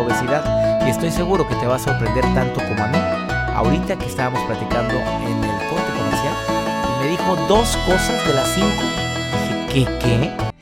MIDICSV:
0, 0, Header, 1, 7, 480
1, 0, Start_track
1, 0, Key_signature, 3, "major"
1, 0, Tempo, 355030
1, 610, Time_signature, 4, 2, 24, 8
1, 14200, End_track
2, 0, Start_track
2, 0, Title_t, "Mandolin"
2, 0, Program_c, 0, 25
2, 129, Note_on_c, 0, 78, 92
2, 361, Note_off_c, 0, 78, 0
2, 372, Note_on_c, 0, 76, 77
2, 1760, Note_off_c, 0, 76, 0
2, 2535, Note_on_c, 0, 78, 99
2, 2763, Note_off_c, 0, 78, 0
2, 2782, Note_on_c, 0, 83, 101
2, 2995, Note_off_c, 0, 83, 0
2, 3010, Note_on_c, 0, 83, 104
2, 3456, Note_off_c, 0, 83, 0
2, 3497, Note_on_c, 0, 80, 108
2, 3748, Note_off_c, 0, 80, 0
2, 3760, Note_on_c, 0, 78, 90
2, 3969, Note_off_c, 0, 78, 0
2, 3974, Note_on_c, 0, 76, 93
2, 4226, Note_off_c, 0, 76, 0
2, 4240, Note_on_c, 0, 75, 81
2, 4459, Note_on_c, 0, 78, 103
2, 4466, Note_off_c, 0, 75, 0
2, 6087, Note_off_c, 0, 78, 0
2, 6364, Note_on_c, 0, 76, 88
2, 6609, Note_off_c, 0, 76, 0
2, 6614, Note_on_c, 0, 81, 96
2, 7276, Note_off_c, 0, 81, 0
2, 7337, Note_on_c, 0, 81, 94
2, 7560, Note_off_c, 0, 81, 0
2, 7565, Note_on_c, 0, 80, 88
2, 7787, Note_off_c, 0, 80, 0
2, 7792, Note_on_c, 0, 78, 86
2, 8034, Note_off_c, 0, 78, 0
2, 8040, Note_on_c, 0, 76, 75
2, 8256, Note_off_c, 0, 76, 0
2, 8261, Note_on_c, 0, 81, 98
2, 8719, Note_off_c, 0, 81, 0
2, 9003, Note_on_c, 0, 81, 76
2, 9455, Note_off_c, 0, 81, 0
2, 10214, Note_on_c, 0, 73, 99
2, 10442, Note_off_c, 0, 73, 0
2, 10459, Note_on_c, 0, 71, 91
2, 10689, Note_on_c, 0, 78, 107
2, 10695, Note_off_c, 0, 71, 0
2, 11050, Note_off_c, 0, 78, 0
2, 11067, Note_on_c, 0, 75, 78
2, 11150, Note_on_c, 0, 76, 101
2, 11162, Note_off_c, 0, 75, 0
2, 11641, Note_on_c, 0, 73, 91
2, 11653, Note_off_c, 0, 76, 0
2, 11709, Note_off_c, 0, 73, 0
2, 11885, Note_on_c, 0, 71, 77
2, 13277, Note_off_c, 0, 71, 0
2, 14062, Note_on_c, 0, 78, 97
2, 14200, Note_off_c, 0, 78, 0
2, 14200, End_track
3, 0, Start_track
3, 0, Title_t, "Fiddle"
3, 0, Program_c, 1, 110
3, 6371, Note_on_c, 1, 73, 118
3, 10195, Note_on_c, 1, 76, 127
3, 10215, Note_off_c, 1, 73, 0
3, 13810, Note_off_c, 1, 76, 0
3, 14046, Note_on_c, 1, 73, 125
3, 14200, Note_off_c, 1, 73, 0
3, 14200, End_track
4, 0, Start_track
4, 0, Title_t, "Mandolin"
4, 0, Program_c, 2, 25
4, 122, Note_on_c, 2, 57, 83
4, 128, Note_on_c, 2, 64, 92
4, 134, Note_on_c, 2, 73, 91
4, 140, Note_on_c, 2, 81, 96
4, 252, Note_off_c, 2, 57, 0
4, 255, Note_off_c, 2, 64, 0
4, 258, Note_off_c, 2, 73, 0
4, 261, Note_off_c, 2, 81, 0
4, 1080, Note_on_c, 2, 57, 86
4, 1085, Note_on_c, 2, 64, 89
4, 1092, Note_on_c, 2, 73, 86
4, 1094, Note_on_c, 2, 81, 98
4, 1210, Note_off_c, 2, 57, 0
4, 1213, Note_off_c, 2, 64, 0
4, 1217, Note_off_c, 2, 73, 0
4, 1218, Note_off_c, 2, 81, 0
4, 2027, Note_on_c, 2, 57, 90
4, 2037, Note_on_c, 2, 64, 91
4, 2043, Note_on_c, 2, 73, 102
4, 2045, Note_on_c, 2, 81, 98
4, 2164, Note_off_c, 2, 57, 0
4, 2169, Note_off_c, 2, 64, 0
4, 2172, Note_off_c, 2, 73, 0
4, 2173, Note_off_c, 2, 81, 0
4, 2991, Note_on_c, 2, 59, 84
4, 3001, Note_on_c, 2, 66, 86
4, 3003, Note_on_c, 2, 75, 99
4, 3006, Note_on_c, 2, 83, 106
4, 3126, Note_off_c, 2, 59, 0
4, 3131, Note_off_c, 2, 66, 0
4, 3132, Note_off_c, 2, 75, 0
4, 3133, Note_off_c, 2, 83, 0
4, 3952, Note_on_c, 2, 59, 80
4, 3958, Note_on_c, 2, 66, 90
4, 3963, Note_on_c, 2, 75, 99
4, 3967, Note_on_c, 2, 83, 105
4, 4086, Note_off_c, 2, 59, 0
4, 4089, Note_off_c, 2, 66, 0
4, 4091, Note_off_c, 2, 75, 0
4, 4093, Note_off_c, 2, 83, 0
4, 4912, Note_on_c, 2, 59, 80
4, 4916, Note_on_c, 2, 66, 89
4, 4925, Note_on_c, 2, 75, 95
4, 4931, Note_on_c, 2, 83, 96
4, 5046, Note_off_c, 2, 59, 0
4, 5047, Note_off_c, 2, 66, 0
4, 5052, Note_off_c, 2, 75, 0
4, 5055, Note_off_c, 2, 83, 0
4, 5874, Note_on_c, 2, 59, 81
4, 5880, Note_on_c, 2, 66, 89
4, 5883, Note_on_c, 2, 75, 96
4, 5891, Note_on_c, 2, 83, 92
4, 6006, Note_off_c, 2, 59, 0
4, 6009, Note_off_c, 2, 66, 0
4, 6011, Note_off_c, 2, 75, 0
4, 6015, Note_off_c, 2, 83, 0
4, 6825, Note_on_c, 2, 57, 75
4, 6837, Note_on_c, 2, 64, 96
4, 6842, Note_on_c, 2, 73, 100
4, 6847, Note_on_c, 2, 81, 90
4, 6962, Note_off_c, 2, 57, 0
4, 6968, Note_off_c, 2, 64, 0
4, 6970, Note_off_c, 2, 73, 0
4, 6973, Note_off_c, 2, 81, 0
4, 7792, Note_on_c, 2, 57, 85
4, 7801, Note_on_c, 2, 64, 91
4, 7804, Note_on_c, 2, 73, 102
4, 7810, Note_on_c, 2, 81, 101
4, 7925, Note_off_c, 2, 57, 0
4, 7929, Note_off_c, 2, 64, 0
4, 7931, Note_off_c, 2, 73, 0
4, 7934, Note_off_c, 2, 81, 0
4, 8754, Note_on_c, 2, 57, 90
4, 8761, Note_on_c, 2, 64, 92
4, 8763, Note_on_c, 2, 73, 88
4, 8769, Note_on_c, 2, 81, 92
4, 8886, Note_off_c, 2, 57, 0
4, 8890, Note_off_c, 2, 64, 0
4, 8890, Note_off_c, 2, 73, 0
4, 8893, Note_off_c, 2, 81, 0
4, 9706, Note_on_c, 2, 57, 91
4, 9712, Note_on_c, 2, 64, 86
4, 9720, Note_on_c, 2, 73, 92
4, 9725, Note_on_c, 2, 81, 97
4, 9842, Note_off_c, 2, 57, 0
4, 9845, Note_off_c, 2, 64, 0
4, 9849, Note_off_c, 2, 73, 0
4, 9851, Note_off_c, 2, 81, 0
4, 10670, Note_on_c, 2, 59, 91
4, 10676, Note_on_c, 2, 64, 86
4, 10685, Note_on_c, 2, 71, 95
4, 10688, Note_on_c, 2, 80, 104
4, 10804, Note_off_c, 2, 59, 0
4, 10807, Note_off_c, 2, 64, 0
4, 10812, Note_off_c, 2, 71, 0
4, 10813, Note_off_c, 2, 80, 0
4, 11631, Note_on_c, 2, 59, 89
4, 11635, Note_on_c, 2, 64, 98
4, 11643, Note_on_c, 2, 71, 96
4, 11646, Note_on_c, 2, 80, 93
4, 11765, Note_off_c, 2, 59, 0
4, 11767, Note_off_c, 2, 64, 0
4, 11771, Note_off_c, 2, 71, 0
4, 11772, Note_off_c, 2, 80, 0
4, 12593, Note_on_c, 2, 59, 97
4, 12599, Note_on_c, 2, 64, 89
4, 12609, Note_on_c, 2, 71, 91
4, 12611, Note_on_c, 2, 80, 91
4, 12726, Note_off_c, 2, 59, 0
4, 12729, Note_off_c, 2, 64, 0
4, 12734, Note_off_c, 2, 71, 0
4, 12735, Note_off_c, 2, 80, 0
4, 13555, Note_on_c, 2, 59, 83
4, 13562, Note_on_c, 2, 64, 92
4, 13567, Note_on_c, 2, 71, 101
4, 13574, Note_on_c, 2, 80, 89
4, 13687, Note_off_c, 2, 59, 0
4, 13691, Note_off_c, 2, 64, 0
4, 13693, Note_off_c, 2, 71, 0
4, 13697, Note_off_c, 2, 80, 0
4, 14200, End_track
5, 0, Start_track
5, 0, Title_t, "Five-string banjo"
5, 0, Program_c, 3, 105
5, 0, Note_on_c, 3, 52, 61
5, 0, Note_on_c, 3, 64, 60
5, 139, Note_on_c, 3, 57, 70
5, 382, Note_on_c, 3, 61, 58
5, 567, Note_off_c, 3, 64, 0
5, 602, Note_off_c, 3, 52, 0
5, 602, Note_off_c, 3, 57, 0
5, 618, Note_on_c, 3, 57, 74
5, 866, Note_on_c, 3, 64, 60
5, 1045, Note_off_c, 3, 61, 0
5, 1075, Note_off_c, 3, 57, 0
5, 1091, Note_on_c, 3, 57, 62
5, 1320, Note_off_c, 3, 64, 0
5, 1337, Note_on_c, 3, 64, 54
5, 1556, Note_off_c, 3, 57, 0
5, 1572, Note_on_c, 3, 57, 68
5, 1820, Note_on_c, 3, 69, 58
5, 2002, Note_off_c, 3, 64, 0
5, 2053, Note_on_c, 3, 64, 59
5, 2249, Note_off_c, 3, 57, 0
5, 2297, Note_on_c, 3, 57, 62
5, 2483, Note_off_c, 3, 69, 0
5, 2526, Note_off_c, 3, 57, 0
5, 2531, Note_off_c, 3, 64, 0
5, 2532, Note_on_c, 3, 59, 71
5, 2782, Note_on_c, 3, 63, 62
5, 3017, Note_on_c, 3, 66, 58
5, 3256, Note_off_c, 3, 59, 0
5, 3261, Note_on_c, 3, 59, 66
5, 3492, Note_off_c, 3, 63, 0
5, 3498, Note_on_c, 3, 63, 67
5, 3691, Note_off_c, 3, 66, 0
5, 3748, Note_on_c, 3, 69, 61
5, 3924, Note_off_c, 3, 59, 0
5, 3969, Note_on_c, 3, 59, 71
5, 4171, Note_off_c, 3, 63, 0
5, 4218, Note_on_c, 3, 66, 61
5, 4407, Note_off_c, 3, 69, 0
5, 4434, Note_off_c, 3, 59, 0
5, 4450, Note_on_c, 3, 59, 70
5, 4685, Note_off_c, 3, 66, 0
5, 4701, Note_on_c, 3, 66, 55
5, 4914, Note_off_c, 3, 59, 0
5, 4930, Note_on_c, 3, 59, 56
5, 5164, Note_off_c, 3, 66, 0
5, 5181, Note_on_c, 3, 66, 54
5, 5393, Note_off_c, 3, 59, 0
5, 5410, Note_on_c, 3, 59, 71
5, 5658, Note_on_c, 3, 69, 61
5, 5843, Note_off_c, 3, 66, 0
5, 5890, Note_on_c, 3, 66, 58
5, 6087, Note_off_c, 3, 59, 0
5, 6137, Note_on_c, 3, 59, 56
5, 6322, Note_off_c, 3, 69, 0
5, 6366, Note_off_c, 3, 59, 0
5, 6368, Note_off_c, 3, 66, 0
5, 6371, Note_on_c, 3, 57, 70
5, 6617, Note_on_c, 3, 64, 56
5, 6851, Note_off_c, 3, 57, 0
5, 6857, Note_on_c, 3, 57, 55
5, 7104, Note_off_c, 3, 64, 0
5, 7109, Note_on_c, 3, 64, 55
5, 7318, Note_off_c, 3, 57, 0
5, 7334, Note_on_c, 3, 57, 70
5, 7586, Note_on_c, 3, 69, 58
5, 7807, Note_off_c, 3, 64, 0
5, 7813, Note_on_c, 3, 64, 60
5, 8009, Note_off_c, 3, 57, 0
5, 8058, Note_on_c, 3, 57, 59
5, 8246, Note_off_c, 3, 69, 0
5, 8270, Note_off_c, 3, 57, 0
5, 8286, Note_on_c, 3, 57, 80
5, 8537, Note_on_c, 3, 61, 59
5, 8759, Note_off_c, 3, 64, 0
5, 8765, Note_on_c, 3, 64, 59
5, 8965, Note_off_c, 3, 57, 0
5, 9009, Note_on_c, 3, 57, 64
5, 9201, Note_off_c, 3, 61, 0
5, 9243, Note_on_c, 3, 61, 72
5, 9496, Note_on_c, 3, 69, 56
5, 9677, Note_off_c, 3, 57, 0
5, 9725, Note_on_c, 3, 57, 72
5, 9923, Note_off_c, 3, 61, 0
5, 9963, Note_off_c, 3, 64, 0
5, 9969, Note_on_c, 3, 64, 60
5, 10161, Note_off_c, 3, 69, 0
5, 10198, Note_off_c, 3, 57, 0
5, 10203, Note_on_c, 3, 59, 75
5, 10455, Note_off_c, 3, 64, 0
5, 10455, Note_on_c, 3, 64, 59
5, 10689, Note_off_c, 3, 64, 0
5, 10689, Note_on_c, 3, 64, 60
5, 10934, Note_off_c, 3, 59, 0
5, 10939, Note_on_c, 3, 59, 70
5, 11166, Note_off_c, 3, 64, 0
5, 11166, Note_on_c, 3, 64, 68
5, 11418, Note_off_c, 3, 64, 0
5, 11418, Note_on_c, 3, 64, 64
5, 11602, Note_off_c, 3, 59, 0
5, 11650, Note_on_c, 3, 59, 69
5, 11902, Note_off_c, 3, 64, 0
5, 11907, Note_on_c, 3, 64, 63
5, 12118, Note_off_c, 3, 59, 0
5, 12134, Note_on_c, 3, 59, 76
5, 12374, Note_off_c, 3, 64, 0
5, 12379, Note_on_c, 3, 64, 57
5, 12597, Note_off_c, 3, 59, 0
5, 12613, Note_on_c, 3, 59, 56
5, 12858, Note_off_c, 3, 64, 0
5, 12863, Note_on_c, 3, 64, 51
5, 13073, Note_off_c, 3, 59, 0
5, 13089, Note_on_c, 3, 59, 62
5, 13335, Note_off_c, 3, 64, 0
5, 13340, Note_on_c, 3, 64, 58
5, 13567, Note_off_c, 3, 64, 0
5, 13572, Note_on_c, 3, 64, 61
5, 13767, Note_off_c, 3, 59, 0
5, 13822, Note_on_c, 3, 59, 59
5, 14041, Note_off_c, 3, 59, 0
5, 14047, Note_on_c, 3, 57, 76
5, 14200, Note_off_c, 3, 57, 0
5, 14200, Note_off_c, 3, 64, 0
5, 14200, End_track
6, 0, Start_track
6, 0, Title_t, "Steel-string acoustic guitar"
6, 0, Program_c, 4, 25
6, 0, Note_on_c, 4, 40, 85
6, 120, Note_on_c, 4, 52, 83
6, 133, Note_on_c, 4, 57, 92
6, 145, Note_on_c, 4, 61, 92
6, 152, Note_on_c, 4, 64, 89
6, 564, Note_off_c, 4, 40, 0
6, 581, Note_off_c, 4, 52, 0
6, 588, Note_off_c, 4, 57, 0
6, 594, Note_off_c, 4, 61, 0
6, 598, Note_off_c, 4, 64, 0
6, 609, Note_on_c, 4, 45, 85
6, 1083, Note_on_c, 4, 52, 84
6, 1095, Note_on_c, 4, 57, 81
6, 1102, Note_on_c, 4, 61, 98
6, 1117, Note_on_c, 4, 64, 95
6, 1523, Note_off_c, 4, 45, 0
6, 1543, Note_off_c, 4, 52, 0
6, 1549, Note_off_c, 4, 57, 0
6, 1552, Note_off_c, 4, 61, 0
6, 1560, Note_off_c, 4, 64, 0
6, 1573, Note_on_c, 4, 56, 87
6, 2028, Note_off_c, 4, 56, 0
6, 2062, Note_on_c, 4, 45, 87
6, 2512, Note_off_c, 4, 45, 0
6, 2537, Note_on_c, 4, 47, 93
6, 3003, Note_on_c, 4, 54, 91
6, 3018, Note_on_c, 4, 59, 86
6, 3026, Note_on_c, 4, 63, 84
6, 3037, Note_on_c, 4, 66, 90
6, 3243, Note_off_c, 4, 66, 0
6, 3244, Note_off_c, 4, 54, 0
6, 3251, Note_off_c, 4, 59, 0
6, 3255, Note_off_c, 4, 63, 0
6, 3259, Note_on_c, 4, 66, 67
6, 3287, Note_on_c, 4, 63, 52
6, 3446, Note_off_c, 4, 47, 0
6, 3480, Note_off_c, 4, 66, 0
6, 3494, Note_off_c, 4, 63, 0
6, 3502, Note_on_c, 4, 42, 89
6, 3974, Note_on_c, 4, 54, 78
6, 3990, Note_on_c, 4, 59, 84
6, 4000, Note_on_c, 4, 63, 96
6, 4010, Note_on_c, 4, 66, 96
6, 4408, Note_off_c, 4, 42, 0
6, 4428, Note_off_c, 4, 54, 0
6, 4436, Note_off_c, 4, 59, 0
6, 4440, Note_off_c, 4, 63, 0
6, 4445, Note_off_c, 4, 66, 0
6, 4449, Note_on_c, 4, 47, 87
6, 4922, Note_on_c, 4, 54, 78
6, 4930, Note_on_c, 4, 59, 91
6, 4945, Note_on_c, 4, 63, 86
6, 4955, Note_on_c, 4, 66, 85
6, 5157, Note_off_c, 4, 66, 0
6, 5163, Note_off_c, 4, 54, 0
6, 5167, Note_off_c, 4, 59, 0
6, 5173, Note_on_c, 4, 66, 62
6, 5174, Note_off_c, 4, 63, 0
6, 5208, Note_on_c, 4, 63, 51
6, 5362, Note_off_c, 4, 47, 0
6, 5397, Note_off_c, 4, 66, 0
6, 5412, Note_on_c, 4, 42, 90
6, 5414, Note_off_c, 4, 63, 0
6, 5880, Note_on_c, 4, 54, 81
6, 5894, Note_on_c, 4, 59, 90
6, 5901, Note_on_c, 4, 63, 88
6, 5913, Note_on_c, 4, 66, 97
6, 6323, Note_off_c, 4, 42, 0
6, 6340, Note_off_c, 4, 54, 0
6, 6347, Note_off_c, 4, 59, 0
6, 6350, Note_off_c, 4, 63, 0
6, 6357, Note_off_c, 4, 66, 0
6, 6381, Note_on_c, 4, 45, 85
6, 6848, Note_on_c, 4, 52, 82
6, 6863, Note_on_c, 4, 57, 85
6, 6866, Note_on_c, 4, 61, 95
6, 6882, Note_on_c, 4, 64, 87
6, 7076, Note_off_c, 4, 64, 0
6, 7086, Note_off_c, 4, 52, 0
6, 7092, Note_on_c, 4, 64, 59
6, 7093, Note_off_c, 4, 57, 0
6, 7095, Note_off_c, 4, 61, 0
6, 7125, Note_on_c, 4, 61, 48
6, 7287, Note_off_c, 4, 45, 0
6, 7316, Note_off_c, 4, 64, 0
6, 7332, Note_off_c, 4, 61, 0
6, 7333, Note_on_c, 4, 40, 82
6, 7805, Note_on_c, 4, 52, 87
6, 7814, Note_on_c, 4, 57, 94
6, 7826, Note_on_c, 4, 61, 94
6, 7836, Note_on_c, 4, 64, 95
6, 8026, Note_off_c, 4, 64, 0
6, 8043, Note_on_c, 4, 64, 65
6, 8044, Note_off_c, 4, 52, 0
6, 8048, Note_off_c, 4, 57, 0
6, 8055, Note_off_c, 4, 61, 0
6, 8082, Note_on_c, 4, 61, 56
6, 8243, Note_off_c, 4, 40, 0
6, 8271, Note_off_c, 4, 64, 0
6, 8280, Note_on_c, 4, 45, 90
6, 8291, Note_off_c, 4, 61, 0
6, 8755, Note_on_c, 4, 52, 78
6, 8765, Note_on_c, 4, 57, 85
6, 8774, Note_on_c, 4, 61, 85
6, 8784, Note_on_c, 4, 64, 90
6, 9197, Note_off_c, 4, 45, 0
6, 9217, Note_off_c, 4, 52, 0
6, 9223, Note_off_c, 4, 57, 0
6, 9227, Note_off_c, 4, 61, 0
6, 9231, Note_on_c, 4, 56, 89
6, 9232, Note_off_c, 4, 64, 0
6, 9695, Note_off_c, 4, 56, 0
6, 9721, Note_on_c, 4, 42, 88
6, 10180, Note_off_c, 4, 42, 0
6, 10194, Note_on_c, 4, 40, 91
6, 10669, Note_on_c, 4, 52, 86
6, 10683, Note_on_c, 4, 56, 85
6, 10692, Note_on_c, 4, 59, 94
6, 10700, Note_on_c, 4, 64, 86
6, 11114, Note_off_c, 4, 40, 0
6, 11134, Note_off_c, 4, 52, 0
6, 11142, Note_off_c, 4, 56, 0
6, 11146, Note_off_c, 4, 59, 0
6, 11150, Note_off_c, 4, 64, 0
6, 11155, Note_on_c, 4, 47, 96
6, 11643, Note_on_c, 4, 52, 90
6, 11651, Note_on_c, 4, 56, 93
6, 11661, Note_on_c, 4, 59, 92
6, 11672, Note_on_c, 4, 64, 95
6, 12075, Note_off_c, 4, 47, 0
6, 12102, Note_off_c, 4, 52, 0
6, 12106, Note_off_c, 4, 56, 0
6, 12111, Note_off_c, 4, 59, 0
6, 12116, Note_off_c, 4, 64, 0
6, 12117, Note_on_c, 4, 40, 86
6, 12595, Note_on_c, 4, 52, 86
6, 12609, Note_on_c, 4, 56, 80
6, 12614, Note_on_c, 4, 59, 98
6, 12628, Note_on_c, 4, 64, 92
6, 13036, Note_off_c, 4, 40, 0
6, 13058, Note_off_c, 4, 52, 0
6, 13065, Note_off_c, 4, 56, 0
6, 13068, Note_off_c, 4, 59, 0
6, 13075, Note_off_c, 4, 64, 0
6, 13090, Note_on_c, 4, 47, 82
6, 13576, Note_on_c, 4, 52, 88
6, 13591, Note_on_c, 4, 56, 84
6, 13596, Note_on_c, 4, 59, 100
6, 13607, Note_on_c, 4, 64, 87
6, 13798, Note_off_c, 4, 64, 0
6, 13810, Note_off_c, 4, 52, 0
6, 13815, Note_on_c, 4, 64, 60
6, 13818, Note_off_c, 4, 56, 0
6, 13820, Note_off_c, 4, 59, 0
6, 13850, Note_on_c, 4, 59, 51
6, 14003, Note_off_c, 4, 47, 0
6, 14038, Note_off_c, 4, 64, 0
6, 14051, Note_on_c, 4, 45, 90
6, 14055, Note_off_c, 4, 59, 0
6, 14200, Note_off_c, 4, 45, 0
6, 14200, End_track
7, 0, Start_track
7, 0, Title_t, "Upright bass"
7, 0, Program_c, 5, 32
7, 0, Note_on_c, 5, 28, 85
7, 295, Note_off_c, 5, 28, 0
7, 603, Note_on_c, 5, 33, 93
7, 928, Note_off_c, 5, 33, 0
7, 1081, Note_on_c, 5, 30, 84
7, 1493, Note_off_c, 5, 30, 0
7, 1562, Note_on_c, 5, 32, 83
7, 1973, Note_off_c, 5, 32, 0
7, 2045, Note_on_c, 5, 33, 86
7, 2454, Note_off_c, 5, 33, 0
7, 2519, Note_on_c, 5, 35, 95
7, 3167, Note_off_c, 5, 35, 0
7, 3480, Note_on_c, 5, 42, 86
7, 4128, Note_off_c, 5, 42, 0
7, 4444, Note_on_c, 5, 35, 93
7, 5090, Note_off_c, 5, 35, 0
7, 5397, Note_on_c, 5, 42, 79
7, 6046, Note_off_c, 5, 42, 0
7, 6357, Note_on_c, 5, 33, 93
7, 7005, Note_off_c, 5, 33, 0
7, 7317, Note_on_c, 5, 40, 76
7, 7965, Note_off_c, 5, 40, 0
7, 8279, Note_on_c, 5, 33, 92
7, 8927, Note_off_c, 5, 33, 0
7, 9237, Note_on_c, 5, 40, 79
7, 9886, Note_off_c, 5, 40, 0
7, 10193, Note_on_c, 5, 28, 100
7, 10843, Note_off_c, 5, 28, 0
7, 11155, Note_on_c, 5, 35, 81
7, 11804, Note_off_c, 5, 35, 0
7, 12113, Note_on_c, 5, 28, 90
7, 12763, Note_off_c, 5, 28, 0
7, 13083, Note_on_c, 5, 35, 82
7, 13730, Note_off_c, 5, 35, 0
7, 14046, Note_on_c, 5, 33, 94
7, 14200, Note_off_c, 5, 33, 0
7, 14200, End_track
0, 0, End_of_file